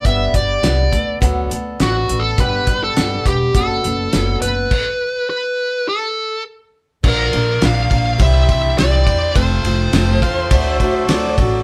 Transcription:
<<
  \new Staff \with { instrumentName = "Pedal steel guitar" } { \time 4/4 \key d \mixolydian \tempo 4 = 103 r1 | r1 | r1 | r1 |
r4. f''8 e''8 e''8 d''8 r8 | }
  \new Staff \with { instrumentName = "Lead electric guitar" } { \time 4/4 \key d \mixolydian e''8 d''4. r4 \tuplet 3/2 { fis'4 a'8 } | b'8. a'8. g'8 a'4. b'8~ | b'4 b'4 a'4 r4 | bes'4 f''4 e''4 d''4 |
c''2.~ c''8 r8 | }
  \new Staff \with { instrumentName = "Harmonium" } { \time 4/4 \key d \mixolydian << { r1 | r1 | r1 | <f bes'>2 <e g'>2 |
<f a'>2 <fis a'>2 | } \\ { r1 | r1 | r1 | d'2 c'2~ |
c'2 d'2 | } >> }
  \new Staff \with { instrumentName = "Steel-string acoustic guitar" } { \time 4/4 \key d \mixolydian <g, d g b d' g'>8 <g b d' g'>8 <g b d' g'>8 <b d' a'>8 <d fis b d' a'>8 <b d' a'>8 <fis b d' a'>8 <b d' a'>8 | <g, d g b d' g'>8 <g b d' g'>8 <g b d' g'>8 <g b d' g'>8 <fis b d' a'>8 <b d' a'>8 <fis b d' a'>8 <b d' a'>8 | r1 | <bes, d f bes d' bes'>8 <f bes d' bes'>8 <f bes d' bes'>8 <f bes d' bes'>8 <c g c' e' c''>8 <c' e' c''>8 <g c' e' c''>8 <c' e' c''>8 |
<f a c' f' a'>8 <c' f' a'>8 <a c' f' a'>8 <c' f' a'>8 <d a d' fis' a'>8 <d' fis' a'>8 <a d' fis' a'>8 <d' fis' a'>8 | }
  \new Staff \with { instrumentName = "Upright bass" } { \clef bass \time 4/4 \key d \mixolydian g,,8 g,,8 c,8 d,8 d,8 d,8 a,,8 a,,8 | g,,8 g,,8 g,,8 e,,8 fis,,8 fis,,8 fis,,8 fis,,8 | r1 | bes,,8 bes,,8 bes,,8 bes,,8 c,8 c,8 c,8 e,8 |
f,,8 f,,8 f,,8 r8 d,8 d,8 d,8 a,,8 | }
  \new DrumStaff \with { instrumentName = "Drums" } \drummode { \time 4/4 <hh bd>8 <hh bd>8 <hh sn>8 <hh bd>8 <hh bd>8 hh8 <hh sn>8 hh8 | <hh bd>8 <hh bd>8 <hh sn>8 <hh bd>8 <hh bd>8 hh8 <hh sn>8 hh8 | <cymc bd>4 r4 r4 r4 | <cymc bd>8 cymr8 <cymr sn>8 <bd cymr>8 <bd cymr>8 <bd cymr>8 <cymr sn>8 <bd cymr>8 |
<bd cymr>8 cymr8 <cymr sn>8 <bd cymr>8 <bd cymr>8 <bd cymr>8 <cymr sn>8 <bd cymr>8 | }
>>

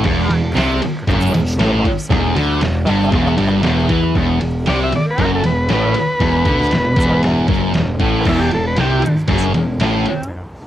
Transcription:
<<
  \new Staff \with { instrumentName = "Transistor combo organ" } { \time 4/4 \key e \minor \tempo 4 = 117 r1 | r1 | r4 d''16 e''16 d''16 b'16 ais'16 a'16 b'8 b'4~ | b'2 r2 |
e'16 g'16 a'16 b'16 g'8 r2 r8 | }
  \new Staff \with { instrumentName = "Distorted electric guitar" } { \clef bass \time 4/4 \key e \minor e,8 e,8 c8 r8 fis,8 e,8 a,8 r8 | e,8 d8 e,8 g,8 e,8 g,8 e,8 e8 | e,8 e,8 c8 r8 fis,8 e,8 a,8 r8 | e,8 d8 e,8 e,4 fis,8 e,8 a,8 |
e,8 e,8 c8 r8 fis,8 e,8 a,8 r8 | }
  \new Staff \with { instrumentName = "Picked electric bass" } { \clef bass \time 4/4 \key e \minor e,,8 e,,8 c,8 r8 fis,,8 e,,8 a,,8 r8 | e,,8 d,8 e,,8 g,,8 e,,8 g,,8 e,,8 e,8 | e,,8 e,,8 c,8 r8 fis,,8 e,,8 a,,8 r8 | e,,8 d,8 e,,8 e,,4 fis,,8 e,,8 a,,8 |
e,,8 e,,8 c,8 r8 fis,,8 e,,8 a,,8 r8 | }
  \new DrumStaff \with { instrumentName = "Drums" } \drummode { \time 4/4 <cymc bd sn>8 cymr8 <cymr sn>8 cymr8 <bd cymr sn>8 cymr8 <cymr sn>8 <bd cymr>8 | <bd cymr sn>8 cymr8 <cymr sn>8 cymr8 <bd cymr sn>8 cymr8 <cymr sn>8 <bd cymr>8 | <bd cymr sn>8 cymr8 <cymr sn>8 cymr8 <bd cymr sn>8 cymr8 <cymr sn>8 cymr8 | <bd cymr sn>8 <bd cymr>8 <cymr sn>8 <bd cymr>8 <cymr sn>8 <bd cymr>8 <cymr sn>8 <bd cymr>8 |
<cymc bd sn>8 cymr8 <cymr sn>8 cymr8 <bd cymr sn>8 cymr8 <cymr sn>8 cymr8 | }
>>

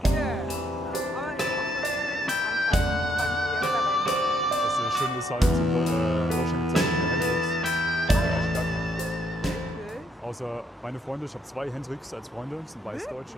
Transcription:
<<
  \new Staff \with { instrumentName = "Lead electric guitar" } { \time 6/8 \key c \lydian \tempo 4. = 45 r4. a''4 g''8 | fis''4 d''8 d''4 r8 | r4. a''4 g''8 | a''2 r4 | }
  \new Staff \with { instrumentName = "Felt piano" } { \time 6/8 \key c \lydian d''4 c''8 c''8 d''4 | d''4 c''8 c''8 d''4 | b'4 a'8 a'8 b'4 | d''4 c''8 c''8 d''4 | }
  \new Staff \with { instrumentName = "Clean electric guitar" } { \time 6/8 \key c \lydian c8 e8 d'8 e'8 d'8 e'8 | d8 d8 c'8 fis'8 c'8 fis'8 | e,8 e8 b8 e'8 b8 e'8 | a,8 e4 e'8 b8 e'8 | }
  \new Staff \with { instrumentName = "Picked electric bass" } { \clef bass \time 6/8 \key c \lydian r2. | r2. | e,2. | a,,2. | }
  \new DrumStaff \with { instrumentName = "Drums" } \drummode { \time 6/8 <hh bd>8 hh8 hh8 <hh ss>8 hh8 hh8 | <hh bd>8 hh8 hh8 <hh ss>8 hh8 hh8 | <hh bd>8 hh8 hh8 <hh sn>8 hh8 hh8 | <hh bd>8 hh8 hh8 <hh bd sn>8 hh8 hh8 | }
>>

